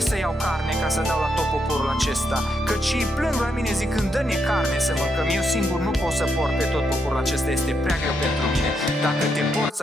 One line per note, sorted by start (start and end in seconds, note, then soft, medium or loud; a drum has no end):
0.00 2.61 D4 soft
0.00 3.95 D4 soft
0.05 1.99 D1 soft
0.05 1.71 D2 soft
0.05 7.85 E4 soft
0.05 2.01 A4 soft
0.05 0.73 D5 medium
0.05 3.94 E5 medium
0.05 kick medium
0.05 closed hi-hat medium
0.40 1.36 D3 soft
0.40 1.05 G5 medium
0.40 closed hi-hat soft
0.72 1.69 A2 soft
0.72 1.38 C5 medium
0.72 closed hi-hat soft
1.05 2.68 A3 medium
1.05 1.67 A5 medium
1.05 closed hi-hat medium
1.37 2.34 D3 soft
1.37 closed hi-hat soft
1.70 2.67 A2 soft
1.70 2.03 B3 medium
1.70 2.01 C6 medium
1.70 closed hi-hat soft
2.02 3.94 D1 soft
2.02 3.66 D2 soft
2.02 7.87 G4 soft
2.02 2.68 D5 medium
2.02 3.62 D6 medium
2.02 kick medium
2.02 closed hi-hat medium
2.35 3.33 D3 soft
2.35 closed hi-hat soft
2.67 3.64 A2 soft
2.67 3.33 C5 medium
2.67 closed hi-hat soft
3.00 3.99 A3 medium
3.00 closed hi-hat medium
3.33 3.99 D3 soft
3.33 closed hi-hat medium
3.66 3.99 A2 medium
3.66 3.99 B4 medium
3.66 closed hi-hat soft
3.96 5.91 C2 medium
3.96 5.62 C3 soft
3.96 7.85 C4 medium
3.96 4.64 D5 medium
3.96 5.92 E5 medium
3.96 kick medium
3.96 closed hi-hat medium
4.31 5.27 E4 soft
4.31 4.96 D5 medium
4.31 closed hi-hat soft
4.63 5.59 C4 medium
4.63 5.29 C5 medium
4.63 closed hi-hat soft
4.96 6.59 G4 medium
4.96 5.58 E5 medium
4.96 closed hi-hat medium
5.28 6.25 E4 soft
5.28 closed hi-hat soft
5.60 6.58 C4 medium
5.60 5.94 B4 medium
5.60 closed hi-hat soft
5.94 7.86 C2 medium
5.94 7.57 C3 medium
5.94 7.88 D5 medium
5.94 6.60 D5 medium
5.94 7.21 E5 medium
5.94 kick medium
5.94 closed hi-hat medium
6.26 7.24 E4 medium
6.26 closed hi-hat soft
6.59 7.56 C4 soft
6.59 7.25 C5 medium
6.59 closed hi-hat soft
6.92 7.90 G4 medium
6.92 closed hi-hat medium
7.25 7.90 E4 medium
7.25 closed hi-hat soft
7.57 7.90 C4 medium
7.57 7.90 B4 medium
7.57 closed hi-hat soft
7.89 9.53 D2 medium
7.89 8.22 D2 medium
7.89 8.68 D2 medium
7.89 8.22 A2 medium
7.89 8.23 D3 medium
7.89 9.71 E3 medium
7.89 9.71 A3 medium
7.89 9.71 D4 medium
7.89 9.71 D5 medium
7.89 8.56 D5 medium
7.89 kick medium
7.89 snare soft
7.89 crash medium
8.22 8.54 D2 medium
8.22 8.54 A2 medium
8.22 8.56 D3 medium
8.22 9.71 E4 medium
8.22 8.31 C5 medium
8.22 ride medium
8.31 8.38 C5 soft
8.39 8.46 C5 medium
8.47 8.53 C5 soft
8.53 8.86 D2 medium
8.53 8.87 A2 medium
8.53 8.88 D3 medium
8.53 9.20 A3 medium
8.53 8.61 C5 medium
8.53 9.21 C5 medium
8.53 kick medium
8.53 snare soft
8.53 ride medium
8.61 8.68 C5 soft
8.69 8.76 C5 medium
8.76 8.84 C5 soft
8.87 9.51 D2 medium
8.87 9.52 A2 medium
8.87 9.66 D3 medium
8.87 9.53 D3 medium
8.87 8.94 D5 medium
8.87 ride medium
8.95 9.02 D5 medium
9.03 9.10 D5 medium
9.10 9.17 D5 medium
9.17 9.71 A3 medium
9.17 9.25 D5 medium
9.17 snare soft
9.17 ride medium
9.25 9.32 D5 medium
9.32 9.40 D5 medium
9.40 9.47 D5 medium
9.48 9.54 D5 medium
9.52 9.71 D2 medium
9.52 9.71 A2 medium
9.52 9.71 D3 medium
9.52 9.71 B4 medium
9.52 9.71 F5 medium
9.52 ride medium